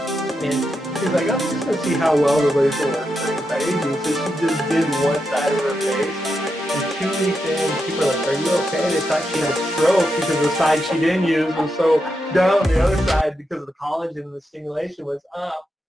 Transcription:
Already playing: E3 G3 C4 G4, riser
0.07 G4, open hi-hat
0.18 E3 G3 C4 G4, closed hi-hat
0.29 E3 G3 C4 E4 A4 C5, kick, closed hi-hat
0.40 C4, closed hi-hat
0.51 E3 G3 C4 A4, open hi-hat
0.62 G4 A#4, closed hi-hat
0.73 E3 G3 C4 A4, kick, closed hi-hat
0.84 E3 G3 C4 A4, closed hi-hat
0.96 A#4 D5, kick, cross-stick, open hi-hat
1.06 E3 G3 C4 A4, cross-stick, closed hi-hat
1.18 E3 G3 C4 E4 A4 C5, kick, closed hi-hat
1.29 C4, closed hi-hat
1.40 E3 G3 C4 E4 A4 C5, open hi-hat
1.51 C4, closed hi-hat
1.62 E3 G3 C4 A4, kick, closed hi-hat
1.72 E3 G3 C4 A4 A#4 D5, closed hi-hat
1.84 C4, open hi-hat
1.95 E3 G3 C4 A4, cross-stick, closed hi-hat
2.06 E3 A3 C4 G4 E5 G5, kick, closed hi-hat
2.17 A4, closed hi-hat
2.28 E3 A3 C4 G4 A4, open hi-hat
2.39 C5 E5, closed hi-hat
2.50 E3 A3 C4 G4 A4, kick, closed hi-hat
2.61 E3 A3 C4 G4 A4
2.72 C5 A5, open hi-hat
2.83 E3 A3 C4 G4 A4, cross-stick, closed hi-hat
2.94 E3 A3 C4 G4 E5 G5, kick, closed hi-hat
3.05 A4
3.16 E3 A3 C4 G4 E5 G5, open hi-hat
3.27 A4, closed hi-hat
3.38 E3 A3 C4 G4 A4, kick, closed hi-hat
3.49 E3 A3 C4 G4 C5 A5, closed hi-hat
3.60 A4, open hi-hat
3.71 E3 A3 C4 G4 A4, closed hi-hat
3.82 E3 A3 C4 A4 C5 E5, kick, closed hi-hat
3.93 A4, closed hi-hat
4.04 E3 A3 C4 A4, open hi-hat
4.15 A4 D5, closed hi-hat
4.26 E3 A3 C4 A4, kick, closed hi-hat
4.37 E3 A3 C4 A4, closed hi-hat
4.48 A4 F5, kick, cross-stick, open hi-hat
4.59 E3 A3 C4 A4, cross-stick, closed hi-hat
4.70 E3 A3 C4 A4 E5 G5, kick, closed hi-hat
4.81 A4, closed hi-hat
4.92 E3 A3 C4 A4 C5 A5, open hi-hat
5.04 A4, closed hi-hat
5.14 E3 A3 C4 A4, kick, closed hi-hat
5.25 E3 A3 C4 A4 C5 A5, closed hi-hat
5.36 A4, open hi-hat
5.48 E3 A3 C4 A4, cross-stick, closed hi-hat
5.59 G3 A#3 D4 A#4 D5, kick, closed hi-hat
5.70 G4, closed hi-hat
5.81 G3 A#3 D4 G4 A#4, open hi-hat
5.92 A4 C5, closed hi-hat
6.03 G3 A#3 D4 G4 A#4, kick, closed hi-hat
6.14 G3 A#3 D4 G4 A#4
6.25 G4 E5, open hi-hat
6.36 G3 A#3 D4 G4 A#4, closed hi-hat
6.47 G3 A#3 D4 A#4 D5, kick, closed hi-hat
6.58 G4
6.69 G3 A#3 D4 A#4 D5, open hi-hat
6.80 G4, closed hi-hat
6.91 G3 A#3 D4 G4 A#4, kick, closed hi-hat
7.02 G3 A#3 D4 G4 A#4 E5, closed hi-hat
7.13 G4, open hi-hat
7.24 G3 A#3 D4 G4 A#4, closed hi-hat
7.35 G3 A#3 E4 A#4 D5, kick, closed hi-hat
7.46 G4, closed hi-hat
7.57 G3 A#3 E4 G4 A#4, open hi-hat
7.68 A4 C5, closed hi-hat
7.79 G3 A#3 E4 G4 A#4, kick, closed hi-hat
7.90 G3 A#3 E4 G4 A#4, closed hi-hat
8.01 G4 E5, open hi-hat
8.12 G3 A#3 E4 G4 A#4, closed hi-hat
8.23 G3 A#3 E4 A#4 D5, kick, closed hi-hat
8.34 G4, closed hi-hat
8.45 G3 A#3 E4 A#4 D5, open hi-hat
8.56 G4, closed hi-hat
8.67 G3 A#3 E4 G4 A#4, kick, closed hi-hat
8.78 G3 A#3 E4 G4 A#4 E5, closed hi-hat
8.89 G4, open hi-hat
9.00 G3 A#3 E4 G4 A#4, closed hi-hat
9.11 F3 A#3 D4 A#4 D5 F5, kick, closed hi-hat
9.23 A#4, closed hi-hat
9.33 F3 A#3 D4 A#4, kick, open hi-hat
9.44 D5 F5, closed hi-hat
9.56 F3 A#3 D4 A#4, kick, closed hi-hat
9.66 F3 A#3 D4 A#4
9.78 A#4 G5, kick, open hi-hat
9.88 F3 A#3 D4 A#4, closed hi-hat
10.00 F3 A#3 D4 A#4 D5 F5, kick, closed hi-hat
10.11 A#4
10.22 F3 A#3 D4 A#4 D5 F5, kick, open hi-hat
10.33 A#4, closed hi-hat
10.44 F3 A#3 D4 A#4, kick, closed hi-hat
10.55 F3 A#3 D4 A#4 G5, closed hi-hat
10.66 A#4, kick, open hi-hat
10.77 F3 A#3 D4 A#4, closed hi-hat
10.88 F3 A#3 D4 A#4
11.10 F3 A#3 D4 A#4
11.32 F3 A#3 D4 A#4
11.43 F3 A#3 D4 A#4
11.65 F3 A#3 D4 A#4
11.76 F3 A#3 D4 A#4, swell
11.98 F3 A#3 D4 A#4
12.20 F3 A#3 D4 A#4
12.32 F3 A#3 D4 A#4
12.54 F3 A#3 D4 A#4
12.65 E3 G3 C4 G4 C5 E5, kick, closed hi-hat, crash, impact
12.76 C2 G4, closed hi-hat
12.87 C2 E3 G3 C4 G4, open hi-hat
12.98 C2 A#4 D5, closed hi-hat
13.09 E3 G3 C4 G4, kick, clap, closed hi-hat

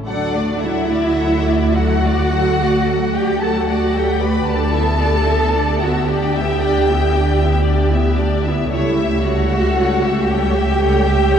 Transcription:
0.07 D2 F#3 D4 A4 D5 F#5
0.35 A3 F#4 D5
0.61 F#3 E4 A4 E5 F#5
0.89 A3 F#4 D5
1.18 F#3 A4 F#5
1.47 A3 F#4 D5
1.75 F#3 F#4 A4 F#5
2.05 A3 F#4 D5
2.32 F#3 A4 F#5
2.61 A3 F#4 D5
2.88 F#3 A4 F#5
3.14 A3 F#4 G4 D5 G5
3.41 F#3 A4 F#5 A5
3.69 A3 F#4 D5 F#5
3.95 F#3 G4 A4 F#5 G5
4.21 A3 F#4 B4 D5 B5
4.48 D2 D4 G4 A4 D5 A5
4.73 B3 E4 E5
5.00 D4 G4 D5
5.27 B3 E4 E5
5.54 D4 G4 D5
5.82 B3 E4 F#4 E5 F#5
6.08 D4 G4 D5 G5
6.35 B3 E4 E5
6.62 D4 G4 D5
6.88 B3 E4 E5
7.15 D4 G4 D5
7.39 B3 E4 E5
7.64 D4 G4 D5
7.92 B3 E4 E5
8.17 D4 G4 D5
8.43 B3 E4 E5
8.69 C#2 G3 E4 A4 C#5 E5
8.98 A3 G4 E5
9.24 G3 F#4 A4 C#5 F#5
9.52 A3 G4 E5
9.78 G3 A4 C#5
10.03 A3 G4 E5
10.27 G3 G4 A4 C#5 G5
10.56 A3 G4 E5
10.81 G3 A4 C#5
11.07 A3 G4 E5
11.32 G3 A4 C#5

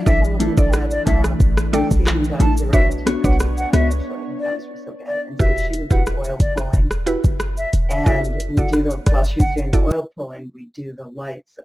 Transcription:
Already playing: D4
0.06 A1 E3 A3 D4 E4 A4 D5 E5, kick, shaker
0.24 shaker
0.40 A3 D4 E4 A4, closed hi-hat, shaker
0.57 A1 D4 E4 A4 D5, kick, shaker
0.73 cross-stick, shaker
0.91 D5, shaker
1.06 B1 A3 D4 E4 A4 E5, kick, closed hi-hat, shaker
1.24 cross-stick, shaker
1.40 A1, kick, shaker
1.57 cross-stick, shaker
1.73 A3 D4 E4 A4 D5 G5, closed hi-hat, shaker
1.91 B1, kick, shaker
2.07 cross-stick, clap, shaker
2.24 shaker
2.40 A1 A3 D4 E4 A4 A5, closed hi-hat, shaker
2.57 shaker
2.73 B1 B3 D4 F#4 B4 C#5 E5, kick, shaker
2.91 shaker
3.06 B3 D4 F#4 C#5, cross-stick, closed hi-hat, shaker
3.24 B1 D4 F#4 B4 C#5 F#5, kick, shaker
3.40 cross-stick, shaker
3.58 F#5, shaker
3.73 C#2 B3 D4 F#4 C#5 E5, cross-stick, closed hi-hat, shaker
3.91 shaker
4.40 D5
5.07 D5
5.39 E1 E4 F#4 G4 B4 E5, kick, shaker
5.58 shaker
5.73 closed hi-hat, shaker
5.91 E1 E4 F#4 G4 B4 F#5, kick, shaker
6.06 cross-stick, shaker
6.24 shaker
6.40 F#1 D5, kick, closed hi-hat, shaker
6.57 cross-stick, shaker
6.73 E1, kick, shaker
6.91 cross-stick, shaker
7.06 E4 F#4 G4 B4, closed hi-hat, shaker
7.24 F#1, kick, shaker
7.40 cross-stick, shaker
7.57 E5, shaker
7.73 E1, closed hi-hat, shaker
7.91 E5, shaker
8.06 F#1 E4 F#4 A4 D5 E5, kick, shaker
8.24 shaker
8.40 closed hi-hat, shaker
8.57 F#1 E4 F#4 A4 D5 F#5, kick, shaker
8.73 cross-stick, shaker
8.91 shaker
9.06 G1 D5, kick, cross-stick, closed hi-hat, shaker
9.24 shaker
9.40 F#1 F#5, kick, shaker
9.58 shaker
9.73 E4 F#4 A4 D5, kick, closed hi-hat, shaker

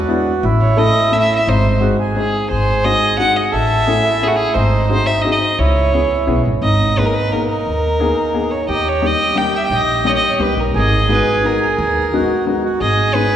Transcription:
Already playing: F#4
0.08 G#3 B3 D4 E4
0.43 A1 E4
0.61 C#5
0.77 A3 C#4 E4 A4 D#5
1.11 A3 C#4 E4 A4 E5
1.21 E5
1.36 E5
1.47 G#1 D#4 C5
1.81 G#3 C4 D#4 F#4 G#4
1.99 G#4
2.16 G#3 C4 D#4 G#4
2.50 G#1 G#4 C5
2.84 G#3 C4 D#4 F#4 D#5
3.18 G#3 C4 D#4 F#4 F#5
3.36 D#5
3.52 A1 A4 E5
3.85 A3 C#4 E4 G#4
4.03 E4
4.22 A3 C#4 E4 G#4
4.27 F#4
4.36 G#4
4.54 G#1 D#4 C5
4.90 C4 D#4 F#4 G#4 C5
5.06 E5
5.21 C4 D#4 F#4 G#4 D#5
5.31 D#5
5.58 C#2 E4 C#5
5.93 B3 C#4 E4 G#4
6.27 B1 B3 C#4 E4 G#4
6.45 G#1
6.62 G#1 D#4 D#5
6.97 A#3 B3 D#4 G#4 B4
7.05 A#4
7.13 B4
7.32 A#3 B3 D#4 G#4 A#4
7.50 A#4
7.66 D#2
8.00 A#3 B3 D#4 G#4
8.34 A#3 B3 D#4 G#4
8.51 C#5
8.68 D#2 G4 D#5
8.88 C#5
9.02 G3 A#3 D#4 G4
9.06 D#5
9.35 G3 A#3 D#4 G4 G5
9.55 E5 G5
9.64 G5
9.70 A#1 D#5
10.05 G3 A#3 D#4 G4 D#5
10.09 C#5
10.17 D#5
10.26 C#5
10.39 C#2 G3 A#3 D#4 G4 B4
10.57 A#1 A#4
10.74 G#1 G#4 D#5
11.09 G#3 B3 D#4 F#4 B4
11.43 G#3 B3 D#4 F#4 A#4
11.63 A#4
11.78 D#2
12.13 G#3 B3 D#4 F#4
12.47 G#3 B3 D#4 F#4
12.64 F#4
12.81 G#1 G#4 D#5
13.14 G#3 B3 D#4 G#4 B4

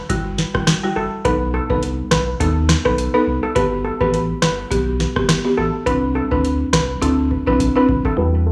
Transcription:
0.09 G1 G3 E4 F#4, kick, closed hi-hat
0.38 snare
0.55 E1 G3 E4 F#4, kick, cross-stick
0.67 cross-stick, snare, closed hi-hat
0.83 G3 E4 F#4
0.96 F#1 A4
1.25 B1 B3 D#4 A4 B4, kick, closed hi-hat
1.54 A4
1.70 C2 B3 D#4 A4 B4, kick
1.83 closed hi-hat
2.11 B1 B4, kick, cross-stick, snare
2.40 D#2 B3 D#4 A4, kick, closed hi-hat
2.69 cross-stick, snare
2.85 B1 B3 D#4 A4 B4, kick, cross-stick
2.98 closed hi-hat
3.14 B3 D#4 A4 B4
3.27 C2
3.43 A4
3.55 G1 B3 F#4 G4 B4, kick, closed hi-hat
3.85 A4
4.01 A1 B3 F#4 G4 B4, kick
4.14 closed hi-hat
4.42 G1 B4, cross-stick, snare
4.71 B1 B3 F#4 G4, kick, closed hi-hat
5.00 snare
5.16 G1 B3 F#4 G4, kick, cross-stick
5.29 cross-stick, snare, closed hi-hat
5.45 B3 F#4 G4
5.58 A1 A4
5.86 C2 C4 D4 E4 B4, kick, closed hi-hat
6.15 A4
6.31 D2 C4 D4 E4 B4, kick
6.45 closed hi-hat
6.73 C2 B4, kick, cross-stick, snare
7.01 D2 C4 D4 E4 A4, kick, closed hi-hat
7.31 kick
7.47 B1 C4 D4 E4 B4, kick
7.60 kick, closed hi-hat
7.76 C4 D4 E4 B4
7.89 C2, kick
8.05 A4, kick
8.17 E2 G3 E4 F#4 B4
8.47 A4

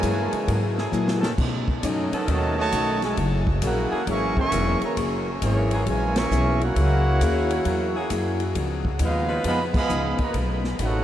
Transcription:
Already playing: C#3 E3 G#3 E4 A#4 C#5 G#5
0.02 G2 F#3 A#3 E4 G#4, kick, hi-hat pedal, ride
0.33 muted upright bass stroke, ride
0.46 G#2 F#3 A#3 E4 G#4, kick, ride
0.78 F#3 A#3 E4 G#4, snare
0.92 A#2 F#3 A#3 E4 G#4, hi-hat pedal
1.08 snare
1.22 D#3 B3 C#4 A4, snare
1.37 B2 A3 C#4 D#4, kick, crash
1.68 kick
1.81 F#2 B2 F#3 A3 C#4 D#4 D5, kick, hi-hat pedal, ride
1.85 C#4 F#4 A4 D#5
2.12 D#3 B3 C#4 A4, muted upright bass stroke, ride
2.27 D#2 B2 D#3 F#3 A3 C#4 D#4 F#4 C#5 D#5 A5, kick, ride
2.57 D#3 F#3 A3 F#4 C#5 D#5 A5
2.72 B1 B2 A3 C#4 D#4, kick, hi-hat pedal, ride
3.02 G#3 E4 A4 C#5 G#5, snare, ride
3.16 F#1 F#3 A#3 E4 G#4, kick, ride
3.47 kick
3.61 A#1 F#3 A#3 C#4 E4 F#4 G#4 A#4 C#5 F#5, kick, hi-hat pedal, ride
3.91 F#3 A#3 E4 G#4, muted upright bass stroke
4.06 G#1 E3 F#3 A#3 C#4 E4 G#4 A#4 E5 G#5 C#6, kick, ride
4.37 E3 A#3 C#4 A#4 E5 G#5 C#6, kick
4.51 E1 F#3 A#3 E4 G#4, kick, hi-hat pedal, ride
4.82 C#3 E3 A#3 G#4 C#5 E5 A#5, muted upright bass stroke, ride
4.96 F#1 F#3 A#3 E4 G#4, kick, ride
5.42 G#1 E3 F#3 A#3 C#4 E4 G#4 C#5, kick, hi-hat pedal, ride
5.71 F#3 A#3 E4 G#4, ride
5.86 A#1 C#3 E3 F#3 G#3 A#3 E4 G#4 A#4 C#5 G#5, kick, ride
6.16 E3 A#3 C#4 A#4 E5 G#5 C#6, snare, ride
6.31 B1 F#3 A#3 E4 G#4, hi-hat pedal
6.61 A#3 C#4 E4 F#4 A#4 C#5 F#5, ride
6.75 C#2 F#3 A#3 E4 G#4, kick, ride
7.20 D#2 F#3 A#3 E4 G#4, kick, hi-hat pedal, ride
7.51 ride
7.64 E2 F#3 A#3 E4 G#4, kick, ride
7.95 F#3 A#3 E4 G#4
8.10 F#2 F#3 A#3 E4 G#4, kick, hi-hat pedal, ride
8.40 ride
8.54 C#2 C#3 F3 B3 D#4, kick, ride
8.85 kick
8.99 D#2 C#3 F3 G#3 B3 D#4 F4, kick, hi-hat pedal, ride
9.05 D#4 G#4 B4 F5
9.28 F3 C#4 D#4 B4
9.44 F2 C#3 F3 G#3 B3 D#4 G#4 B5, kick, ride
9.48 D#5 F5
9.74 F3 G#3 B3 G#4 D#5 F5 B5, kick, crash
9.89 C#2 C#3 F3 B3 D#4, hi-hat pedal
10.18 A#3 F#4 B4 D#5 A#5, muted upright bass stroke, kick, ride
10.34 B1 B2 A3 C#4 D#4, kick, ride
10.64 snare
10.79 A1 B2 A3 C#4 D#4 F#4, kick, hi-hat pedal, ride
10.84 D#4 A4 C#5 F#5

